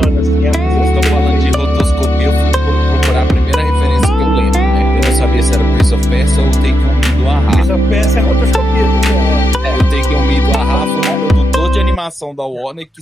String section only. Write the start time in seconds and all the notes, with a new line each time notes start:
Already playing: A3
0.03 D3 C4 F#4
2.04 D4
4.03 C4 D4 E4
7.54 G4